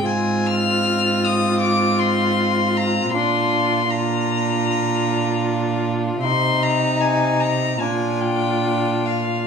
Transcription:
<<
  \new Staff \with { instrumentName = "Violin" } { \time 4/4 \key bes \mixolydian \tempo 4 = 77 aes''8 f'''4 ees'''8 d'''8 c'''4 bes''8 | c'''4 bes''2~ bes''8 r8 | c'''8 bes''8 aes''8 bes''8 aes''8 g''4 f''8 | }
  \new Staff \with { instrumentName = "Violin" } { \time 4/4 \key bes \mixolydian f'1 | f'4 f'2. | ees'2 f'2 | }
  \new Staff \with { instrumentName = "Viola" } { \time 4/4 \key bes \mixolydian c'1 | d'4 d'2. | c'2 d'2 | }
  \new Staff \with { instrumentName = "Cello" } { \clef bass \time 4/4 \key bes \mixolydian aes,1 | bes,1 | c2 bes,2 | }
>>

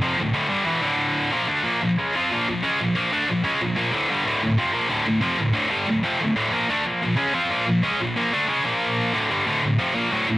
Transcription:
\new Staff \with { instrumentName = "Distorted electric guitar" } { \clef bass \time 4/4 \key d \minor \tempo 4 = 184 <f, c f>8 <d, a,>8 <d, a, d>8 <g, d g>8 <e, b, e>8 <d, a, d>4. | <bes, f bes>8 <d a d'>8 <bes, f bes>8 <bes, f>8 <cis gis cis'>8 <f c' f'>8 <bes, f bes>8 <bes, f>8 | <cis gis cis'>8 <bes, f>8 <bes, f bes>8 <d a d'>8 <bes, f>8 <cis gis cis'>8 <bes, f>8 <bes, f bes>8 | <d, a, d>8 <g, d g>8 <d, a, d>8 <d, a,>8 <f, c f>8 <bes, f bes>8 <d, a, d>8 <d, a,>8 |
<f, c f>8 <d, a,>8 <d, a, d>8 <g, d g>8 <d, a,>8 <f, c f>8 <d, a,>8 <d, a, d>8 | <bes, f bes>8 <d a d'>8 <bes, f bes>8 <bes, f>8 <cis gis cis'>8 <f c' f'>8 <bes, f bes>8 <bes, f>8 | <cis gis cis'>8 <bes, f>8 <bes, f bes>8 <d a d'>8 <cis gis cis'>8 <bes, f bes>4. | <d, a, d>8 <g, d g>8 <d, a, d>8 <d, a,>8 <f, c f>8 <bes, f bes>8 <d, a, d>8 <d, a,>8 | }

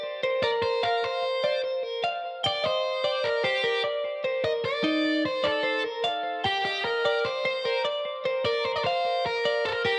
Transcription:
<<
  \new Staff \with { instrumentName = "Clean electric guitar" } { \time 5/4 \key bes \major \tempo 4 = 150 d''8 c''8 bes'4 f''4 r8 d''8 c''8 bes'8 | f''4 g''8 ees''4 d''4 c''8 bes'8 d''8~ | d''8 c''8 bes'4 ees'4 r8 d''8 c''8 bes'8 | f''4 g''8 ees''4 d''4 c''8 bes'8 d''8~ |
d''8 c''8 bes'4 f''4 r8 d''8 c''8 bes'8 | }
  \new Staff \with { instrumentName = "Overdriven electric guitar" } { \time 5/4 \key bes \major r4 d''8 c''8 bes'8 c''4. r4 | r4 d''8 c''4. bes'8 g'4 r8 | r4 ees''8 d''4. c''8 a'4 r8 | r4 g'8 g'8 bes'4 c''4. r8 |
r4 d''8 c''16 d''16 c''4 bes'4 a'8 g'8 | }
>>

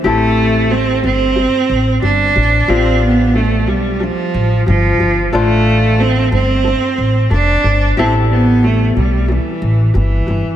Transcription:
<<
  \new Staff \with { instrumentName = "Ukulele" } { \time 4/4 \key a \minor \tempo 4 = 91 <c' e' g' a'>4 <c' g'>8 <c' g'>8 <c' g'>8 r8 <c' g'>8 <d' g'>8 | <d' f' g'>4 <d' g'>8 <d' g'>8 <d' g'>8 r8 <d' g'>8 <d' g'>8 | <d' f' a' c''>4 <d' a'>8 <d' a'>8 <d' a'>8 r8 <d' a'>8 <d' a'>8 | <e' g' a'>4 <c' g'>8 <c' g'>8 <c' g'>8 r8 <c' g'>8 <c' g'>8 | }
  \new Staff \with { instrumentName = "Cello" } { \time 4/4 \key a \minor a4 c'8 c'4. d'4 | c'8 b8 a8 g8 f4 f4 | a4 c'8 c'4. d'4 | c'8 b8 a8 g8 e4 e4 | }
  \new Staff \with { instrumentName = "Upright bass" } { \clef bass \time 4/4 \key a \minor a,,4. g,,8. r16 a,,8 g,,8 a,,8 | a,,4. b,,8. r16 a,,8 g,,8 g,,8 | a,,4. g,,8. r16 a,,8 f,,8 g,,8 | a,,4. b,,8. r16 a,,8 g,,8 g,,16 r16 | }
>>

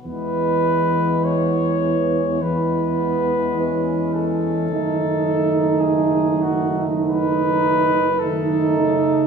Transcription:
<<
  \new Staff \with { instrumentName = "Flugelhorn" } { \time 4/4 \key e \major \tempo 4 = 52 b'4 cis''4 b'4. a'8~ | a'4 gis'8 fis'8 b'4 a'4 | }
  \new Staff \with { instrumentName = "French horn section" } { \time 4/4 \key e \major b2 b4 cis'4 | dis'2. dis'4 | }
  \new Staff \with { instrumentName = "Trombone section" } { \clef bass \time 4/4 \key e \major gis2 gis2 | a2. a4 | }
  \new Staff \with { instrumentName = "Euphonium" } { \clef bass \time 4/4 \key e \major e2 e2 | dis2~ dis8. r16 dis8 cis8 | }
  \new Staff \with { instrumentName = "Tuba" } { \clef bass \time 4/4 \key e \major e,1 | fis,,2.~ fis,,8. r16 | }
>>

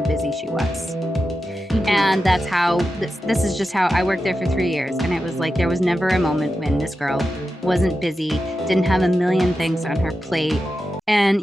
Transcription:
<<
  \new Staff \with { instrumentName = "Tine electric piano" } { \time 4/4 \key d \dorian \tempo 4 = 109 <d' g' b' e''>8 r16 <d' g' b' e''>8 r8 <d' g' b' e''>8 r8. <d' g' b' e''>8. r16 | r8. <d' f' c'' e''>8 r8 <d' f' c'' e''>8 r8. <d' f' c'' e''>8 <c' g' a' ees'' e''>8~ | <c' g' a' ees'' e''>8 r16 <c' g' a' e''>8 r8 <c' g' a' e''>8 r8. <c' g' a' d''>8. r16 | r8. <d' f' c'' e''>8 r8 <d' f' c'' e''>8 r8. <d' f' c'' e''>8 <d' g' b' e''>8~ |
<d' g' b' e''>8 r16 <d' g' b' e''>8 r8 <d' g' b' e''>16 r4 <c'' a''>16 <e'' c'''>16 <d'' b''>16 <c'' a''>16 | }
  \new Staff \with { instrumentName = "Tuba" } { \clef bass \time 4/4 \key d \dorian e,8 r16 e16 r16 e,16 e8 e,8 g,8 a,8 a,,8 | d,8 r16 d,16 d16 d16 r16 d,16 d,8 r4 c,8 | c,8 r16 c16 r16 c,16 c8 c,8 d,8 e,8 a,,8 | d,8 r16 d,16 d16 d16 r16 d,16 d,8 r4 e,8 |
e,8 r16 e16 r16 e,16 e8 a,,8 c,8 d,8 g,,8 | }
  \new DrumStaff \with { instrumentName = "Drums" } \drummode { \time 4/4 <hh bd>16 hh16 hh16 hh16 <hc hh bd sn>16 hh16 hh16 hh16 <hh bd>16 hh16 hh16 hh16 <hc hh bd>16 <hc hh>16 <hc hho>16 <hc hh>16 | <cymc bd>16 hh16 hh16 hh16 <hc hh bd sn>16 hh16 hh16 hh16 <hh bd>16 hh16 hh16 hh16 <hc hh bd sn>16 hh16 hho16 hh16 | <hh bd>16 hh16 hh16 hh16 <hc hh bd sn>16 hh16 hh16 hh16 <hh bd>16 hh16 hh16 hh16 <hc hh bd sn>16 hh16 hho16 hh16 | <hh bd>16 hh16 hh16 hh16 <hc hh bd sn>16 hh16 hh16 hh16 <hh bd>16 hh16 hh16 hh16 <hc hh bd sn>16 hh16 hho16 hh16 |
<hh bd>16 hh16 hh16 hh16 <hc hh bd sn>16 hh16 hh16 hh16 <hh bd>16 hh16 hh16 hh16 <hc hh bd sn>16 hh16 hho16 hh16 | }
>>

